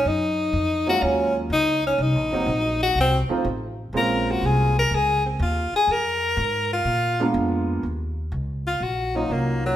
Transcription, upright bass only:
X:1
M:4/4
L:1/8
Q:"Swing" 1/4=123
K:Bbm
V:1 name="Upright bass" clef=bass
G,,2 F,,2 E,,2 D,,2 | (3C,, B,,, G,,, B,,,2 C,, z =A,,,2 | B,,,2 C,,2 D,,2 E,, z | F,,2 A,,2 B,,2 F,,2 |
E,,2 D,,2 B,,,2 C,,2 |]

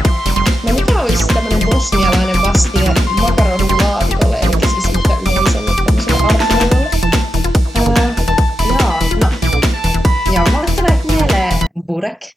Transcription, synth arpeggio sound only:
X:1
M:4/4
L:1/16
Q:1/4=144
K:Flyd
V:1 name="Synth arpeggio sound" clef=bass
F, z G, G, F, z F, G F, z F, E, F, z F, F, | F, z G, G, F, z F, G F, z F, E, F, z F, F, | F, z G, G, F, z F, G F, z F, E, F, z F, F, | F, z G, G, F, z F, G F, z E, F, F, z F, F, |
E, z E F, E, z E, F E, z E, D, E, z E, E, | E, z E F, E, z E, F E, z E, D, E, z E, E, | E, z E F, E, z E, F E, z E, D, E, z E, E, |]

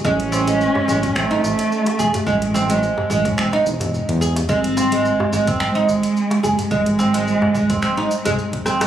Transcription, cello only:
X:1
M:4/4
L:1/16
Q:"Swing 16ths" 1/4=108
K:none
V:1 name="Cello" clef=bass
^C8 A,8 | ^G,3 ^F, G,8 z4 | ^B,6 z2 ^G,8 | ^G,12 z4 |]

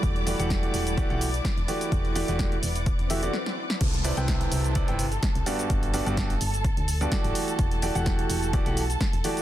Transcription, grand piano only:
X:1
M:4/4
L:1/16
Q:"Swing 16ths" 1/4=127
K:Em
V:1 name="Grand piano"
[E,A,FGd]2 [E,A,FGd] [E,A,FGf]4- [E,A,FGf] [E,A,FGd] [E,A,FGf] z4 [E,A,FGd]2- | [E,A,FGd]2 [E,A,FGd] [E,A,FGd]2 z4 z [E,A,FGe] [E,A,FGd] z4 | z2 [C,CEBd] [C,CEBg]4- [C,CEBg] [C,CEBd] [C,CEBg] z4 [G,,B,FGd]2- | [G,,B,FGd]2 [G,,B,FGd] [G,,B,FGd]2 z6 [G,,B,FGd] [E,A,FGd]4- |
[E,A,FGd]2 [E,A,FGd] [E,A,FGf]4- [E,A,FGf] [E,A,FGd] [E,A,FGf] z4 [E,A,FGd]2 |]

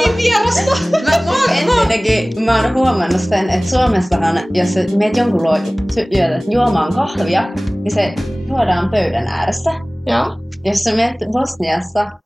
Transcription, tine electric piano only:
X:1
M:4/4
L:1/8
Q:"Swing 16ths" 1/4=118
K:Fdor
V:1 name="Tine electric piano"
[A,EFGc]2 [A,EFGc]2 [A,EFGe]4 | [A,EFGB]2 [A,EFGc]2 [A,EFGc]4 | [B,DFG=A]2 [B,DFGc]2 [B,DFGB]4 | [B,DFGB]2 [B,DFG=A]2 [B,DFGc]4 |
[A,EFGc]8- | [A,EFGc]8 |]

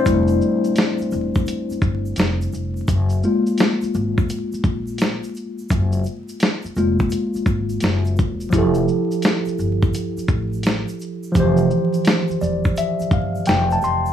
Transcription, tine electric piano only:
X:1
M:4/4
L:1/16
Q:"Swing 16ths" 1/4=85
K:F
V:1 name="Tine electric piano"
[Cc]12- [Cc]2 z2 | z16 | z16 | z16 |
z6 d2 e2 f2 g a c'2 |]
V:2 name="Tine electric piano"
[G,A,E]16 | z2 [_A,B,F]6 z8 | z6 [_A,B,F]8- [A,B,F]2 | [F,EGA]16 |
[E,F,Gc]16 |]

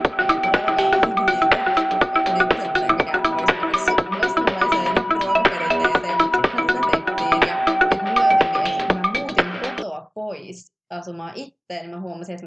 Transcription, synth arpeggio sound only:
X:1
M:4/4
L:1/16
Q:"Swing 16ths" 1/4=122
K:Em
V:1 name="Synth arpeggio sound"
z F E z F E z F E z F E z F E z | F E z F E z F E z F E z F E z F | E z F E z F E z F E z e G z e F | F z E F z E F z E F z E F z E F |
z16 |]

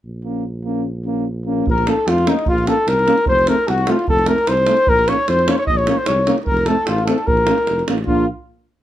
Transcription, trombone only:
X:1
M:2/4
L:1/8
Q:"Swing 16ths" 1/4=150
K:Bbm
V:1 name="Trombone"
z B, z B, | z B, z B, | z B, z B, | z B, z B, |
z =A, z A, | z =A, z A, | z B, z B, | z B, z B, |
z =A, z A, | z B, z B, | B, z3 |]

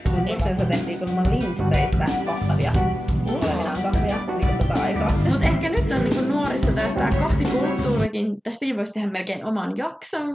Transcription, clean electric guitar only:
X:1
M:4/4
L:1/16
Q:"Swing 16ths" 1/4=89
K:Edor
V:1 name="Clean electric guitar"
[Gdf] z2 [Gdg] z2 [Gdf] [Gdf] z2 [Gdf] z [Gdf]2 z2 | [Gdf] z2 [Gdg] z2 [Gdf] [Gdf] z2 [Gdf] [Gdg] [Gdf]2 z2 | [CG^B] z2 [CGc] z2 [CGB] [CGB] z2 [CGB] [CGc] [CGB]2 z2 |]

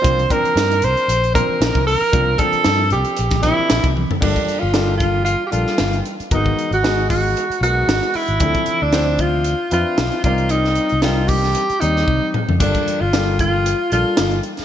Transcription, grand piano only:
X:1
M:4/4
L:1/8
Q:"Swing 16ths" 1/4=115
K:Cmix
V:1 name="Grand piano"
[F,B,CDF] [F,B,CDB]3 z [F,B,CDB]2 z | [F,B,CDF] [F,B,CDA]3 z [F,B,CDG]2 z | [G,B,DFA] z [G,B,DFA]2 z [G,B,DFA]2 z | [_A,_C_E_GB] z [A,CEG_A]2 z [A,CEGB]2 z |
[F,CDEA] z [F,CDEc]2 z [F,CD=Be]2 [G,C_E_Bd]- | [G,C_EBd] z [G,CDEB]2 z [G,CEGd]2 z | [G,B,DFA] z [G,B,DFA]2 z [G,B,DFA]2 z |]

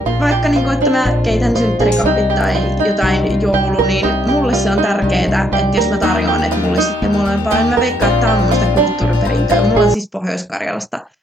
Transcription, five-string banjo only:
X:1
M:4/4
L:1/8
Q:1/4=121
K:Bb
V:1 name="Five-string banjo"
F G F D2 z F _A | E G F E2 z G B | E G F E2 z G B | E G F E2 z G B |
F G F D2 z F _A |]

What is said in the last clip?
vaikka niinku, että mä keitän synttärikahvit tai jotain joulu, niin mulle se on tärkeää, että jos mä tarjoan, että mulla sitten ne molempaa, niin mä veikkaan, että tämä on mun sitä kulttuuriperintöä. Mulla on siis Pohjois-Karjalasta